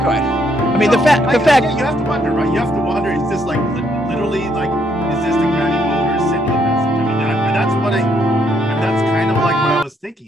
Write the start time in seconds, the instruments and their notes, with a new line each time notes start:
Already playing: cello C2, ambient pad C3 G3 E4, hammered dulcimer D4 E4 A4
0.01 viola D4, hammered dulcimer G4
0.30 hammered dulcimer F4, frame drum
0.59 cello D2, viola C4, hammered dulcimer F4, frame drum
0.63 ambient pad F3 D4
0.88 hammered dulcimer D4, frame drum
1.18 viola A3, hammered dulcimer A4, frame drum
1.47 hammered dulcimer G4, frame drum
1.77 hammered dulcimer F4
2.06 hammered dulcimer E4, frame drum
2.36 hammered dulcimer F4
2.65 hammered dulcimer G4, frame drum
2.96 hammered dulcimer G4, frame drum
3.24 hammered dulcimer F4
3.55 cello D2, ambient pad D3 F3 E4, viola B3, hammered dulcimer F4, frame drum
3.83 hammered dulcimer D4
4.13 viola A3, hammered dulcimer A4
4.42 viola A3, hammered dulcimer G4
4.72 viola D4, hammered dulcimer F4
5.01 hammered dulcimer E4, frame drum
5.31 hammered dulcimer F4
5.60 hammered dulcimer G4
5.89 hammered dulcimer G4
6.18 hammered dulcimer F4
6.46 cello A2, ambient pad C3 A3 G4, viola C4, hammered dulcimer G4, frame drum
6.76 hammered dulcimer E4
7.05 viola D4, hammered dulcimer A4
7.34 hammered dulcimer G4
7.63 viola C4, hammered dulcimer F4
7.91 viola B3, hammered dulcimer E4, frame drum
8.20 viola C4, hammered dulcimer G4
8.47 viola D4, hammered dulcimer A4
8.77 viola E4, hammered dulcimer A4
9.07 hammered dulcimer G4
9.35 cello D3, ambient pad D3 F3 E5, viola F4, hammered dulcimer F4, frame drum
9.65 hammered dulcimer D4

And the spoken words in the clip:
go ahead. I mean, No, the fact, the I- fact, yeah, you have to wonder, right? You have to wonder: is this like li- literally like is this the Grammy voters sending a message? I mean, I, that's what I, I mean, that's kind of like what I was thinking.